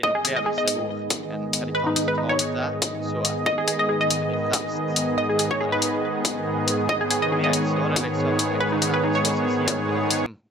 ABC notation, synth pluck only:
X:1
M:4/4
L:1/16
Q:"Swing 16ths" 1/4=140
K:G#m
V:1 name="Synth pluck"
d G G d G d8- d2 z | B D D B D c8- c2 z | d G G d G d8- d2 z | d G G c G B8- B2 z |
d G G d G d8- d2 z | B D D B D c8- c2 z |]